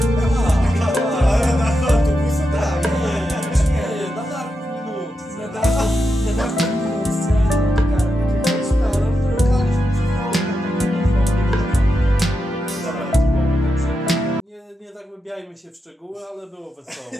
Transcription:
0.00 0.35 A#1 medium
0.00 1.44 D3 medium
0.00 1.38 F3 medium
0.00 1.44 A3 medium
0.00 0.86 A#3 medium
0.00 0.96 C4 medium
0.00 1.44 A4 medium
0.00 0.91 A#4 medium
0.00 1.38 C5 medium
0.00 1.38 G5 medium
0.00 5.60 A5 medium
0.00 5.60 D6 medium
0.00 closed hi-hat medium
0.27 kick medium
0.48 0.86 F2 medium
0.48 kick medium
0.48 closed hi-hat medium
0.88 0.95 D5 medium
0.94 1.42 C4 medium
0.94 1.91 C5 medium
0.94 cross-stick loud
0.94 closed hi-hat medium
1.21 1.38 C2 medium
1.21 kick medium
1.42 1.80 D2 medium
1.42 2.79 E3 medium
1.42 2.79 F#3 medium
1.42 2.79 C4 medium
1.42 5.60 C5 medium
1.42 5.60 F#5 medium
1.42 closed hi-hat medium
1.88 3.26 D2 loud
1.88 5.14 D4 medium
1.88 5.13 D5 loud
1.88 kick loud
1.88 closed hi-hat medium
2.83 3.26 E3 soft
2.83 3.26 F#3 soft
2.83 3.26 C4 soft
2.83 cross-stick loud
2.83 closed hi-hat medium
3.30 muted fingered electric bass stroke soft
3.30 closed hi-hat medium
3.43 closed hi-hat medium
3.55 3.77 D2 medium
3.55 kick medium
3.55 closed hi-hat soft
3.66 closed hi-hat soft
5.63 6.40 A1 loud
5.63 7.01 E3 medium
5.63 7.01 G3 medium
5.63 9.35 A3 medium
5.63 9.35 C4 medium
5.63 7.01 C4 medium
5.63 6.54 E4 medium
5.63 9.35 G4 medium
5.63 6.55 E5 loud
5.63 kick loud
5.63 closed hi-hat medium
5.63 crash medium
6.57 7.48 E4 medium
6.57 7.47 E5 medium
6.57 snare loud
6.57 closed hi-hat medium
7.04 7.48 E3 medium
7.04 7.48 G3 soft
7.04 7.48 C4 medium
7.04 muted fingered electric bass stroke soft
7.04 closed hi-hat medium
7.30 7.85 G1 medium
7.30 kick medium
7.50 8.42 D4 medium
7.50 8.41 D5 loud
7.50 closed hi-hat medium
7.77 kick medium
7.77 cross-stick loud
7.98 8.36 A1 loud
7.98 kick medium
7.98 closed hi-hat medium
8.44 9.29 C4 medium
8.44 9.35 C5 medium
8.44 snare loud
8.44 closed hi-hat medium
8.71 kick medium
8.93 9.30 F#1 medium
8.93 closed hi-hat medium
9.32 9.39 A#4 medium
9.38 10.15 G1 loud
9.38 10.03 F3 medium
9.38 13.10 F3 medium
9.38 10.03 G#3 medium
9.38 10.29 B3 medium
9.38 13.10 D4 medium
9.38 13.10 F4 medium
9.38 10.28 B4 loud
9.38 13.10 B4 medium
9.38 11.25 G#5 medium
9.38 kick loud
9.38 closed hi-hat medium
10.32 12.17 G3 medium
10.32 12.16 G4 medium
10.32 snare loud
10.32 closed hi-hat medium
10.80 11.23 F3 medium
10.80 11.23 G#3 soft
10.80 11.23 B3 medium
10.80 muted fingered electric bass stroke soft
10.80 closed hi-hat medium
11.05 11.60 G#1 medium
11.05 kick medium
11.27 13.12 G4 medium
11.27 closed hi-hat medium
11.53 cross-stick loud
11.73 12.32 G1 medium
11.73 kick medium
11.73 closed hi-hat medium
11.99 kick medium
12.19 snare loud
12.19 closed hi-hat medium
12.68 open hi-hat medium
13.13 13.90 C2 loud
13.13 14.40 C3 medium
13.13 13.78 E3 medium
13.13 14.40 G3 medium
13.13 14.40 A#3 medium
13.13 13.78 A#3 medium
13.13 14.40 D4 medium
13.13 13.78 D4 medium
13.13 14.40 E4 medium
13.13 14.04 E4 medium
13.13 14.05 E5 medium
13.13 kick loud
13.13 closed hi-hat medium
14.07 14.40 E4 medium
14.07 14.40 E5 medium
14.07 snare loud
14.07 closed hi-hat medium

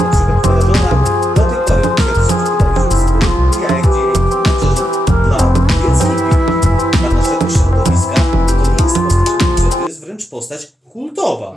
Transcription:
0.00 0.74 F3 medium
0.00 1.83 G#3 medium
0.00 0.44 C4 medium
0.00 0.46 G#4 loud
0.13 0.37 F1 medium
0.13 kick loud
0.13 shaker soft
0.28 tabla ge medium
0.43 0.85 F1 loud
0.43 2.90 C4 medium
0.43 0.77 G4 loud
0.43 tabla na medium
0.43 tabla tin medium
0.43 low conga medium
0.43 shaker medium
0.61 shaker soft
0.74 1.35 F3 medium
0.74 1.36 G#4 loud
0.74 kick loud
0.74 snare loud
0.74 shaker soft
0.91 1.02 C2 medium
0.91 low conga medium
1.04 3.52 F4 medium
1.04 tabla na medium
1.04 tabla ge medium
1.04 shaker medium
1.21 tabla tin soft
1.21 shaker soft
1.36 1.97 F3 medium
1.36 2.01 C5 loud
1.36 kick loud
1.36 low conga medium
1.36 shaker soft
1.53 tabla tin soft
1.67 1.80 F1 medium
1.67 tabla ge medium
1.67 shaker medium
1.83 3.89 G#3 medium
1.83 low conga medium
1.83 shaker soft
1.98 3.20 F3 medium
1.98 2.31 A#4 loud
1.98 kick loud
1.98 snare loud
1.98 shaker soft
2.15 2.26 F1 medium
2.15 shaker soft
2.29 2.93 G#4 loud
2.29 tabla na medium
2.29 low conga medium
2.29 shaker medium
2.46 shaker soft
2.60 2.84 F1 loud
2.60 kick loud
2.60 tabla tin medium
2.60 shaker soft
2.76 tabla na medium
2.76 low conga medium
2.90 3.32 F1 loud
2.90 4.31 C4 medium
2.90 3.25 E4 medium
2.90 tabla ge medium
2.90 shaker medium
3.07 tabla tin medium
3.07 shaker soft
3.21 3.89 F3 medium
3.21 3.27 G4 medium
3.21 kick loud
3.21 snare loud
3.21 low conga medium
3.21 shaker soft
3.26 3.58 F4 medium
3.38 3.49 C2 medium
3.52 3.90 F4 medium
3.52 shaker medium
3.69 low conga medium
3.69 shaker soft
3.84 4.44 E3 medium
3.84 4.73 G4 loud
3.84 kick loud
3.84 shaker soft
4.00 tabla tin soft
4.14 4.27 F1 medium
4.14 low conga medium
4.14 shaker medium
4.31 6.78 C4 medium
4.31 shaker soft
4.45 5.68 E3 medium
4.45 kick loud
4.45 snare loud
4.45 shaker soft
4.62 4.73 F1 loud
4.62 low conga medium
4.62 shaker soft
4.75 5.05 G4 medium
4.75 tabla na medium
4.75 shaker medium
4.93 shaker soft
5.07 5.32 F1 loud
5.07 5.40 A#4 loud
5.07 kick loud
5.07 low conga medium
5.07 shaker soft
5.24 tabla ge medium
5.38 5.80 F1 loud
5.38 5.72 C4 medium
5.38 7.85 E4 medium
5.38 tabla na medium
5.38 tabla tin soft
5.38 shaker medium
5.55 low conga medium
5.55 shaker soft
5.69 6.29 E3 medium
5.69 6.01 E4 medium
5.69 kick loud
5.69 snare loud
5.69 shaker soft
5.87 5.97 C2 medium
5.87 tabla tin medium
6.00 7.83 E4 loud
6.00 8.47 G4 medium
6.00 tabla na medium
6.00 tabla ge loud
6.00 low conga medium
6.00 shaker medium
6.17 tabla tin soft
6.17 shaker soft
6.31 6.92 E3 medium
6.31 kick loud
6.31 shaker soft
6.48 tabla tin soft
6.48 low conga medium
6.62 6.75 F1 medium
6.62 tabla ge medium
6.62 shaker medium
6.78 9.87 C4 medium
6.78 shaker soft
6.93 8.16 E3 medium
6.93 kick loud
6.93 snare loud
6.93 low conga medium
6.93 shaker soft
7.10 7.21 F1 loud
7.10 shaker soft
7.24 tabla na medium
7.24 shaker medium
7.41 low conga medium
7.41 shaker soft
7.55 7.79 F1 loud
7.55 kick loud
7.55 tabla tin medium
7.55 shaker soft
7.73 tabla na medium
7.85 7.99 F2 medium
7.85 7.94 C4 medium
7.85 8.85 E4 medium
7.85 low conga medium
7.85 tabla ge medium
7.85 shaker medium
8.02 tabla tin medium
8.02 shaker soft
8.17 8.84 E3 medium
8.17 8.24 F4 medium
8.17 kick loud
8.17 snare loud
8.17 shaker soft
8.22 8.50 E4 medium
8.33 8.73 F1 medium
8.33 low conga medium
8.48 9.32 G4 medium
8.48 shaker medium
8.64 shaker soft
8.79 9.39 F3 medium
8.79 8.95 E4 medium
8.79 kick loud
8.79 closed hi-hat soft
8.79 shaker soft
8.95 9.68 F4 medium
8.95 closed hi-hat soft
8.95 tabla tin soft
8.95 low conga medium
9.10 9.23 F1 loud
9.10 shaker medium
9.26 9.87 G#3 medium
9.26 closed hi-hat soft
9.26 shaker soft
9.41 9.87 F3 medium
9.41 kick loud
9.41 snare loud
9.41 closed hi-hat medium
9.41 low conga medium
9.41 shaker soft
9.57 9.68 F1 medium
9.57 closed hi-hat soft
9.57 shaker soft
9.71 9.87 F4 medium
9.71 tabla na medium
9.71 shaker medium

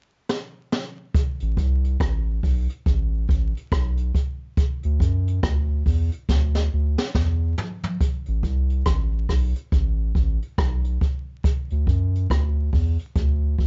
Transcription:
0.29 snare medium
0.72 snare medium
1.14 kick loud
1.14 closed hi-hat loud
1.40 1.57 A1 medium
1.40 closed hi-hat soft
1.57 1.97 C2 loud
1.57 kick medium
1.57 closed hi-hat medium
1.84 closed hi-hat soft
2.00 2.40 A1 loud
2.00 kick loud
2.00 cross-stick loud
2.00 closed hi-hat medium
2.43 2.67 B1 loud
2.43 kick medium
2.43 open hi-hat medium
2.70 closed hi-hat medium
2.86 3.26 A1 medium
2.86 kick loud
2.86 closed hi-hat medium
3.29 3.53 A1 medium
3.29 kick medium
3.29 closed hi-hat medium
3.57 closed hi-hat soft
3.72 4.12 B1 medium
3.72 kick loud
3.72 cross-stick loud
3.72 closed hi-hat medium
3.97 closed hi-hat medium
4.15 kick medium
4.15 closed hi-hat medium
4.57 kick loud
4.57 closed hi-hat loud
4.83 5.00 D2 loud
4.83 closed hi-hat soft
5.00 5.40 F#2 medium
5.00 kick medium
5.00 closed hi-hat medium
5.27 closed hi-hat medium
5.43 5.83 D2 medium
5.43 kick loud
5.43 cross-stick loud
5.43 closed hi-hat medium
5.86 6.10 E2 medium
5.86 kick medium
5.86 open hi-hat medium
6.12 closed hi-hat medium
6.29 6.69 D2 medium
6.29 kick medium
6.29 snare soft
6.55 snare soft
6.73 6.97 D2 medium
6.98 snare medium
7.15 7.55 E2 medium
7.15 kick loud
7.15 snare medium
7.58 floor tom loud
7.83 floor tom medium
8.01 kick loud
8.01 closed hi-hat medium
8.26 8.43 A1 medium
8.26 closed hi-hat soft
8.43 8.83 C2 medium
8.43 kick medium
8.43 closed hi-hat medium
8.70 closed hi-hat medium
8.85 9.26 A1 medium
8.85 kick loud
8.85 cross-stick loud
8.85 closed hi-hat medium
9.29 9.54 B1 loud
9.29 kick medium
9.29 cross-stick medium
9.29 open hi-hat medium
9.56 closed hi-hat medium
9.72 10.12 A1 medium
9.72 kick medium
9.72 closed hi-hat medium
10.15 10.39 A1 medium
10.15 kick medium
10.15 closed hi-hat medium
10.42 closed hi-hat soft
10.58 10.98 B1 loud
10.58 kick loud
10.58 cross-stick loud
10.58 closed hi-hat medium
10.84 closed hi-hat medium
11.01 kick medium
11.01 closed hi-hat medium
11.44 kick loud
11.44 closed hi-hat medium
11.70 11.87 D2 medium
11.70 closed hi-hat soft
11.87 12.27 F#2 medium
11.87 kick medium
11.87 closed hi-hat medium
12.15 closed hi-hat soft
12.30 12.70 D2 medium
12.30 kick medium
12.30 cross-stick medium
12.30 closed hi-hat medium
12.73 12.97 E2 medium
12.73 kick medium
12.73 open hi-hat medium
12.99 closed hi-hat medium
13.15 13.56 D2 medium
13.15 kick loud
13.15 closed hi-hat medium
13.58 13.66 D2 medium
13.58 kick medium
13.58 open hi-hat soft

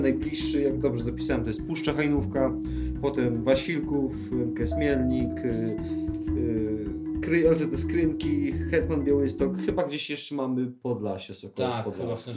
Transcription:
0.00 0.19 E2 medium
0.00 0.19 D#4 medium
0.21 0.31 G#2 medium
0.21 0.39 B3 medium
0.40 0.59 C#2 medium
0.40 0.75 D#4 medium
0.70 0.97 B1 medium
0.81 0.97 B3 medium
1.00 1.27 B1 medium
1.00 1.17 B3 medium
1.19 1.36 D#4 medium
1.29 1.47 C#2 medium
1.39 1.72 F#4 medium
1.59 1.76 C#3 medium
1.78 1.94 D#4 medium
1.88 2.14 C#2 medium
1.98 2.14 B3 medium
2.16 2.26 F#2 medium
2.16 2.34 G#3 medium
2.36 2.54 C#2 medium
2.36 2.70 D#4 medium
2.65 2.92 B1 medium
2.76 2.92 B3 medium
2.95 3.22 B1 medium
2.95 3.12 B3 medium
3.15 3.31 D#4 medium
3.24 3.42 C#2 medium
3.35 3.68 F#4 medium
3.53 3.71 C#3 medium
3.74 3.90 D#4 medium
3.83 4.10 C#2 medium
3.93 4.10 B3 medium
4.12 4.21 F#2 medium
4.12 4.30 G#3 medium
4.32 4.50 E2 medium
4.32 4.66 D#4 medium
4.61 4.88 D#2 medium
4.71 4.88 B3 medium
4.71 6.15 E5 soft
4.91 5.17 D#2 medium
4.91 5.07 B3 medium
5.11 5.27 D#4 medium
5.20 5.37 E2 medium
5.30 5.63 F#4 medium
5.49 5.67 E3 medium
5.69 5.85 E4 medium
5.78 6.05 E2 medium
5.89 6.05 D#4 medium
6.07 6.16 G#2 medium
6.07 6.24 B3 medium
6.27 6.45 E2 medium
6.27 6.61 D#4 medium
6.57 6.83 D#2 medium
6.66 6.83 B3 medium
6.86 7.13 D#2 medium
6.86 7.02 B3 medium
7.06 7.22 D#4 medium
7.15 7.33 E2 medium
7.25 7.58 F#4 medium
7.45 7.62 E3 medium
7.64 7.80 E4 medium
7.74 8.00 E2 medium
7.84 8.00 D#4 medium
8.03 8.12 G#2 medium
8.03 8.20 B3 medium
8.22 8.40 F#2 medium
8.22 8.55 E4 medium
8.52 8.79 E2 medium
8.62 8.78 C#4 medium
8.81 9.08 E2 medium
8.81 8.98 C#4 medium
9.01 9.17 E4 medium
9.10 9.28 F#2 medium
9.19 9.53 F#4 medium
9.39 9.57 F#3 medium
9.59 9.76 D#4 medium
9.69 9.78 F#2 medium

